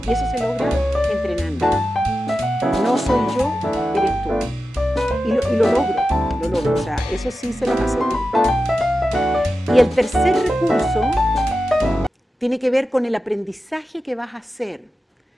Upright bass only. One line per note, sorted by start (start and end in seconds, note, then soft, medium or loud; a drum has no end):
0.04 0.37 A1 medium
0.37 0.70 B1 medium
0.71 1.04 C#2 medium
1.05 1.38 D2 medium
1.38 1.71 E2 medium
1.72 2.05 G2 medium
2.06 2.39 A2 medium
2.39 2.59 B2 medium
2.61 muted upright bass stroke soft
2.73 3.06 C#3 loud
3.07 3.39 A2 medium
3.40 3.73 F#2 loud
3.74 4.07 D2 medium
4.08 4.41 G1 medium
4.42 4.74 B1 medium
4.76 5.08 C2 medium
5.10 5.42 D2 medium
5.42 5.75 F#2 medium
5.76 5.96 E2 medium
5.98 muted upright bass stroke soft
6.10 6.30 D2 medium
6.31 muted upright bass stroke soft
6.44 6.55 B1 medium
6.55 6.65 A1 medium
6.66 6.76 F#1 medium
6.77 7.09 A1 medium
7.11 7.30 G1 medium
7.32 muted upright bass stroke soft
7.44 7.77 F1 medium
7.78 7.98 A1 medium
7.99 muted upright bass stroke soft
8.11 8.31 G1 medium
8.33 muted upright bass stroke soft
8.45 8.77 B1 medium
8.78 9.10 C2 medium
9.11 9.44 D2 medium
9.45 9.78 F#2 loud
9.79 9.99 E2 loud
10.00 muted upright bass stroke soft
10.13 10.26 D2 medium
10.24 10.35 C2 soft
10.36 10.46 A1 medium
10.46 10.66 C2 medium
10.68 muted upright bass stroke soft
10.81 11.13 B1 medium
11.13 11.46 A1 medium
11.47 11.80 F#1 loud
11.80 12.07 G1 loud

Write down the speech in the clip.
Y eso se logra entrenando. No soy yo, eres tú. Y lo, y lo logro, lo logro. O sea, eso sí se los aseguro. Y el tercer recurso tiene que ver con el aprendizaje que vas a hacer